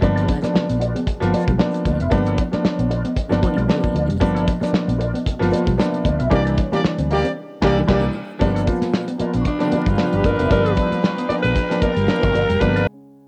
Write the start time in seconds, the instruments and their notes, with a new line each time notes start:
0.01 fingered electric bass G1, upright piano F3 A#3 B3 D4, clean electric guitar G3, muted clean electric guitar stroke, kick, closed hi-hat
0.16 clean electric guitar B3 F4 A#4 D5, closed hi-hat
0.28 muted clean electric guitar stroke, kick, closed hi-hat
0.42 upright piano F3 A#3 B3 D4, clean electric guitar A#3, muted clean electric guitar stroke, muted fingered electric bass stroke, snare, closed hi-hat
0.53 muted clean electric guitar stroke, muted fingered electric bass stroke, snare
0.69 fingered electric bass A#1, clean electric guitar B3, closed hi-hat
0.80 clean electric guitar B3 F4 A#4 D5, muted clean electric guitar stroke, closed hi-hat
0.95 clean electric guitar B3, muted clean electric guitar stroke, closed hi-hat
1.06 muted clean electric guitar stroke, muted fingered electric bass stroke, kick, closed hi-hat
1.20 fingered electric bass G1, upright piano F3 A#3 B3 F4, snare, closed hi-hat
1.32 clean electric guitar A#3 B3 F4 A#4 D5, closed hi-hat
1.47 fingered electric bass B1, clean electric guitar G3, muted clean electric guitar stroke, kick, closed hi-hat
1.58 upright piano F3 A#3 B3 D4, muted clean electric guitar stroke, snare
1.74 muted clean electric guitar stroke, closed hi-hat
1.85 fingered electric bass D2, clean electric guitar A#3 B3 F4 A#4 D5, kick, closed hi-hat
2.00 fingered electric bass F1, clean electric guitar B3 F4 A#4 E5, closed hi-hat
2.10 fingered electric bass G1, upright piano F3 A#3 B3 D4, clean electric guitar G3, muted clean electric guitar stroke, kick, closed hi-hat
2.26 clean electric guitar B3 F4 A#4 D5, closed hi-hat
2.38 muted clean electric guitar stroke, kick, closed hi-hat
2.52 upright piano F3 A#3 B3 D4, clean electric guitar A#3, muted clean electric guitar stroke, muted fingered electric bass stroke, snare, closed hi-hat
2.64 muted clean electric guitar stroke, muted fingered electric bass stroke, snare
2.79 fingered electric bass A#1, clean electric guitar B3, closed hi-hat
2.89 clean electric guitar B3 F4 A#4 D5, muted clean electric guitar stroke, closed hi-hat
3.05 clean electric guitar B3, muted clean electric guitar stroke, closed hi-hat
3.15 muted clean electric guitar stroke, muted fingered electric bass stroke, kick, closed hi-hat
3.29 fingered electric bass G1, upright piano F3 A#3 B3 D4, muted clean electric guitar stroke, snare, closed hi-hat
3.43 clean electric guitar A#3, kick, closed hi-hat
3.57 fingered electric bass B1, clean electric guitar G3 B3 F4 A#4 D5, closed hi-hat
3.67 upright piano F3 A#3 B3 D4, muted clean electric guitar stroke, snare
3.84 clean electric guitar F3, kick, closed hi-hat
3.94 fingered electric bass D2, clean electric guitar B3 F4 A#4 D5, muted clean electric guitar stroke, closed hi-hat
4.08 fingered electric bass F1, clean electric guitar G3, muted clean electric guitar stroke, closed hi-hat
4.20 fingered electric bass G1, upright piano F3 A#3 B3 D4, clean electric guitar G3, muted clean electric guitar stroke, kick, closed hi-hat
4.34 clean electric guitar B3 F4 A#4 D5, closed hi-hat
4.47 muted clean electric guitar stroke, kick, closed hi-hat
4.60 upright piano F3 A#3 B3 D4, clean electric guitar A#3, muted clean electric guitar stroke, muted fingered electric bass stroke, snare, closed hi-hat
4.72 muted clean electric guitar stroke, muted fingered electric bass stroke, snare
4.88 fingered electric bass A#1, clean electric guitar B3, closed hi-hat
4.98 clean electric guitar B3 F4 A#4 D5, muted clean electric guitar stroke, closed hi-hat
5.13 clean electric guitar B3, muted clean electric guitar stroke, closed hi-hat
5.25 muted clean electric guitar stroke, muted fingered electric bass stroke, kick, closed hi-hat
5.39 fingered electric bass G1, upright piano F3 A#3 B3 F4, snare, closed hi-hat
5.51 clean electric guitar A#3 B3 F4 A#4 D5, closed hi-hat
5.66 fingered electric bass B1, clean electric guitar G3, muted clean electric guitar stroke, kick, closed hi-hat
5.78 upright piano F3 A#3 B3 D4, muted clean electric guitar stroke, snare
5.93 muted clean electric guitar stroke, closed hi-hat
6.04 fingered electric bass D2, clean electric guitar A#3 B3 F4 A#4 D5, kick, closed hi-hat
6.19 fingered electric bass B1, clean electric guitar B3 F4 A#4 E5, closed hi-hat
6.30 fingered electric bass C2, upright piano E3 G3 A#3 D4, horn section A#3 G4 D5, clean electric guitar C4, kick, closed hi-hat
6.45 clean electric guitar A#3 E4 G4 D5, closed hi-hat
6.58 muted clean electric guitar stroke, kick, closed hi-hat
6.72 upright piano E3 G3 A#3 D4, horn section A#3 G4 D5, clean electric guitar A#3, muted fingered electric bass stroke, muted clean electric guitar stroke, snare, closed hi-hat
6.84 muted clean electric guitar stroke, muted fingered electric bass stroke, snare
6.98 fingered electric bass D2, clean electric guitar C4, closed hi-hat
7.10 clean electric guitar A#3 E4 G4 D5, horn section A#3 G4 D5, muted clean electric guitar stroke, open hi-hat
7.24 clean electric guitar C4, closed hi-hat
7.61 fingered electric bass C2, upright piano E3 G3 A#3 D4, horn section A#3 G4 D5, clean electric guitar A#3 E4 G4 D5, kick, snare, crash
7.87 fingered electric bass C2, upright piano E3 G3 A#3 D4, clean electric guitar A#3 E4 G4 D5, horn section A#3 G4 D5, kick, snare, crash
8.39 fingered electric bass G1, upright piano F3 A#3 B3 D4, clean electric guitar G3, ambient pad F5 G5 A#5, muted clean electric guitar stroke, kick, closed hi-hat
8.55 clean electric guitar B3 F4 A#4 D5, closed hi-hat
8.66 upright piano F3 A#3 B3 F4, muted clean electric guitar stroke, kick, closed hi-hat
8.82 clean electric guitar A#3, muted fingered electric bass stroke, muted clean electric guitar stroke, snare, closed hi-hat
8.93 muted clean electric guitar stroke, snare
9.08 clean electric guitar B3, closed hi-hat
9.18 upright piano F3 A#3 B3 F4, alto saxophone A#3, clean electric guitar B3 F4 A#4 D5, muted clean electric guitar stroke, muted fingered electric bass stroke, closed hi-hat
9.34 fingered electric bass A#1, clean electric guitar B3, alto saxophone D4, muted clean electric guitar stroke, closed hi-hat
9.45 horn section F3 D4 B4, alto saxophone D4, muted clean electric guitar stroke, kick, closed hi-hat
9.59 upright piano F3 A#3 B3 D4, snare, closed hi-hat
9.72 clean electric guitar A#3 B3 F4 A#4 D5, muted fingered electric bass stroke, closed hi-hat
9.85 fingered electric bass G1, clean electric guitar G3, upright piano B3 F4, muted clean electric guitar stroke, kick, closed hi-hat
9.89 alto saxophone F4
9.97 upright piano F3 G3 B3 D4, muted clean electric guitar stroke, snare
10.13 fingered electric bass G1, alto saxophone G4, muted clean electric guitar stroke, closed hi-hat
10.24 fingered electric bass G1, clean electric guitar A#3 B3 F4 A#4 D5, alto saxophone A#4, kick, closed hi-hat
10.39 fingered electric bass F1, clean electric guitar B3 F4 A#4 E5, closed hi-hat
10.49 fingered electric bass G1, upright piano F3 A#3 B3 D4, clean electric guitar G3, alto saxophone A#4, muted clean electric guitar stroke, kick, closed hi-hat
10.65 clean electric guitar B3 F4 A#4 D5, closed hi-hat
10.76 upright piano F3 G3 B3 D4, muted clean electric guitar stroke, kick, closed hi-hat
10.92 clean electric guitar A#3, muted fingered electric bass stroke, muted clean electric guitar stroke, closed hi-hat
11.03 muted clean electric guitar stroke, snare
11.18 clean electric guitar B3, closed hi-hat
11.29 upright piano F3 A#3 B3 D4, clean electric guitar B3 F4 A#4 D5, alto saxophone D5, muted fingered electric bass stroke, closed hi-hat
11.43 fingered electric bass A#1, clean electric guitar B3, alto saxophone B4, muted clean electric guitar stroke, closed hi-hat
11.56 muted clean electric guitar stroke, kick, closed hi-hat
11.70 upright piano F3 A#3 B3 D4, snare, closed hi-hat
11.81 clean electric guitar A#3 B3 F4 A#4 D5, alto saxophone A#4, muted fingered electric bass stroke, kick, closed hi-hat
11.96 fingered electric bass G1, clean electric guitar G3, upright piano B3 F4, muted clean electric guitar stroke, closed hi-hat
12.07 upright piano F3 A#3 B3 D4, muted clean electric guitar stroke, snare
12.23 fingered electric bass G1, clean electric guitar F3, kick, closed hi-hat
12.34 fingered electric bass G1, clean electric guitar B3 F4 A#4 D5, muted clean electric guitar stroke, closed hi-hat
12.49 fingered electric bass F1, clean electric guitar G3, muted clean electric guitar stroke, closed hi-hat
12.60 fingered electric bass G1, upright piano F3 A#3 B3 D4, clean electric guitar G3, horn section B3 A#4 D5, alto saxophone B4, muted clean electric guitar stroke, kick, closed hi-hat
12.76 clean electric guitar B3 F4 A#4 D5, closed hi-hat